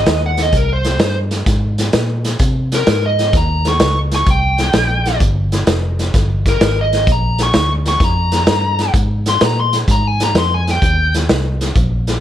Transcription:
Already playing: D#5
0.06 D#2, snare, closed hi-hat
0.26 F#5
0.37 snare, closed hi-hat
0.42 D#5
0.53 C2, kick, closed hi-hat
0.57 A#4
0.73 C5
0.84 snare, closed hi-hat
0.99 G2, snare, closed hi-hat
1.31 snare, closed hi-hat
1.46 G#2, kick, snare, closed hi-hat
1.78 snare, closed hi-hat
1.93 A#2, snare, closed hi-hat
2.25 snare, closed hi-hat
2.39 C3, kick, closed hi-hat
2.72 A#4, snare, closed hi-hat
2.87 G#2, snare, closed hi-hat
3.06 D#5
3.19 snare, closed hi-hat
3.33 D#2 A#5, kick, snare, closed hi-hat
3.65 snare, closed hi-hat
3.69 C#6
3.80 C#2, snare, closed hi-hat
4.12 C#6, snare, closed hi-hat
4.26 C2, kick, closed hi-hat
4.30 G5
4.58 snare, closed hi-hat
4.73 A#1, snare, closed hi-hat
5.06 snare, closed hi-hat
5.20 G1, kick, closed hi-hat
5.52 snare, closed hi-hat
5.67 F1, snare, closed hi-hat
5.99 snare, closed hi-hat
6.14 G1, kick, snare, closed hi-hat
6.46 A#4, kick, snare, closed hi-hat
6.61 G#1, snare, closed hi-hat
6.81 D#5
6.93 snare, closed hi-hat
7.07 A#1, kick, closed hi-hat
7.12 A#5
7.38 snare, closed hi-hat
7.43 C#6
7.54 D2, snare, closed hi-hat
7.86 C#6, snare, closed hi-hat
8.00 F2 A#5, kick, snare, closed hi-hat
8.32 snare, closed hi-hat
8.47 G2, snare, closed hi-hat
8.79 snare, closed hi-hat
8.94 G#2, kick, closed hi-hat
9.26 C6, snare, closed hi-hat
9.41 A#2, snare, closed hi-hat
9.45 A#5
9.60 C6
9.73 snare, closed hi-hat
9.88 G#2 A#5, kick, closed hi-hat
10.07 G#5
10.20 A#5, snare, closed hi-hat
10.35 F2, snare, closed hi-hat
10.39 C6
10.54 G#5
10.68 G5, snare, closed hi-hat
10.82 D#2, kick, closed hi-hat
11.14 snare, closed hi-hat
11.29 C2, snare, closed hi-hat
11.61 snare, closed hi-hat
11.75 A#1, kick, closed hi-hat
12.07 snare, closed hi-hat

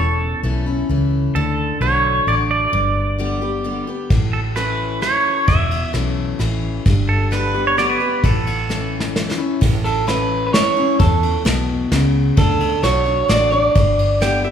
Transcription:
Already playing: E1 A4
0.00 E2
0.43 B1 E3 A3 C#4 E4
0.66 C#4 E4
0.89 C#2 E3 A3 C#4 E4
1.35 D2 D3 A4
1.81 B1 D3 A3 D4 F#4 C#5
2.27 A1 D3 A3 D4 F#4 D5
2.51 D5
2.72 G1 G2
3.19 D3 G3 B3 G4
3.41 B3 G4
3.64 D3 G3 B3 G4
3.87 B3 G4
4.10 A1 A2, kick, ride
4.33 A4
4.56 E3 A3 C#4 E4 B4, cross-stick, ride
5.02 E3 A3 C#4 E4 C#5, cross-stick, ride
5.48 E1 E2 E5, kick, ride
5.71 ride
5.93 B1 E3 A3 C#4 E4, cross-stick, ride
6.39 A1 E3 A3 C#4 E4, cross-stick, ride
6.86 G1 G2, kick, ride
7.09 A4
7.31 D3 G3 B3 G4 B4, cross-stick, ride
7.54 B3 G4
7.67 C#5
7.77 D3 G3 B3 G4 D5, cross-stick, ride
7.89 B4
8.00 B3 G4
8.24 A1 A2 A4, kick, ride
8.47 ride
8.69 E3 A3 C#4 E4, snare
9.00 snare
9.16 E3 A3 C#4 E4, snare
9.31 snare
9.38 C#4 E4
9.61 A1 A2, kick, crash
9.84 A4, ride
10.07 E3 A3 C#4 E4 B4, snare, ride
10.47 B4
10.53 E3 A3 C#4 E4 C#5, snare, ride
10.77 C#4 E4
10.99 E2 A4, kick, ride
11.23 ride
11.45 B1 B2, snare, ride
11.91 C#2 C#3, snare, ride
12.37 D2 D3 A4, kick, ride
12.60 ride
12.83 B1 D3 A3 D4 F#4 C#5, snare, ride
13.06 D4 F#4
13.29 A1 D3 A3 D4 F#4 D5, snare, ride
13.51 D4 F#4 D5
13.75 G1 G2, kick, ride
13.99 ride
14.21 D3 G3 B3 G4 G5, snare, ride
14.44 B3 G4 E5

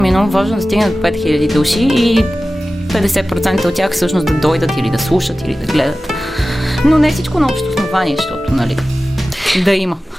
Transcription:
Already playing: C4 C5 D5
0.10 F2, kick, closed hi-hat
0.51 A3
0.80 A4, snare, closed hi-hat
1.22 C4
1.49 F3, snare
1.73 snare
1.90 A3 C5
1.96 snare
2.16 F2 D4 D5, kick, ride
2.60 ride
2.89 F3, snare, ride
3.31 A4
3.58 C3 C5, snare, ride
4.02 D4
4.27 C2 C3 E3 C4 A4, kick, ride
4.31 E4 G4
4.69 G4, ride
4.98 E3, snare, ride
5.41 E4
5.68 G2 B4, snare, ride
6.09 E4 A4
6.38 B1 B2 D4, kick, ride
6.78 B4, ride
7.09 G3, snare, ride
7.49 A4 C5
7.77 B2 D5, snare, ride
8.18 D4 E5
8.48 C2 C3 E4, kick, ride
8.89 ride
9.18 E3, snare, ride

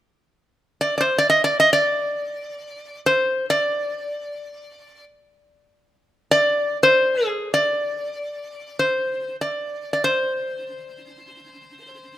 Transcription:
0.81 D5
0.98 C5 D5
1.18 D5
1.30 D#5
1.44 D5
1.60 D#5
1.73 D5
3.06 C5
3.50 D5
6.31 D5
6.83 C5
7.28 G#4
7.54 D5
8.79 C5
9.41 D5
9.93 D5
10.04 C5

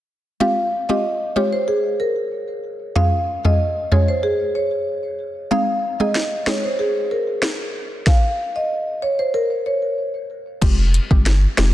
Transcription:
0.40 G#3 C4 F4 G4 F5
0.89 G#3 C4 F4 G4 D#5
1.36 G#3 C4 F4 G4 C#5
1.53 C5
1.68 G#4
2.00 A#4
2.96 F2 G#3 C#4 F4 G#4 F5
3.45 F2 G#3 C#4 F4 G#4 D#5
3.92 F2 G#3 C#4 F4 G#4 C#5
4.08 C5
4.23 G#4
4.55 C#5
5.51 G#3 C4 D#4 G#4 F5
6.00 G#3 C4 D#4 G#4 D#5
6.15 snare
6.46 G#3 C4 D#4 G#4 C#5, cross-stick, snare
6.64 C5
6.79 G#4
7.11 A#4
7.42 cross-stick, snare
8.07 F5, kick, snare
8.56 D#5
9.02 C#5
9.19 C5
9.34 A#4
9.66 C#5
10.62 F1 G#3 C4 F4 G4, kick, closed hi-hat, crash
10.94 closed hi-hat
11.11 G1 G#3 C4 F4 G4, kick
11.26 snare, closed hi-hat
11.57 F1 G#3 C4 F4 G4, cross-stick, snare, closed hi-hat

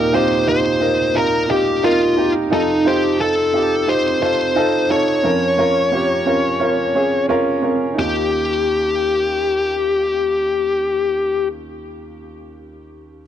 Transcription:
Already playing: D#2 A#2 D#4 F4 G4 A#4
0.13 D#4 F4 G4 C5
0.47 D#4 F4 G4 C5
0.80 D#4 F4 A#4
1.14 D#4 F4 A#4
1.49 D#4 F4 G4
1.83 D#4 F4 A#4
2.16 D#4 F4 G4
2.51 F2 C3 D#4 F4 A4
2.85 D#4 F4 G4 C5
3.20 D#4 F4 A4
3.53 D#4 F4 G4
3.87 D#4 F4 G4 C5
4.21 D#4 F4 A4 C5
4.55 D#4 F4 A4
4.89 D#4 F4 A4 C#5
5.23 F2 F3 C#4 F4 A#4
5.58 C#4 F4 A#4
5.92 C#4 F4 G4
6.26 C#4 F4 A#4
6.60 C#4 F4 A#4
6.95 C#4 F4 G#4
7.29 C#4 F4 A#4
7.62 C#4 F4 A#4
7.94 D#2 D#4 F4
7.99 G4

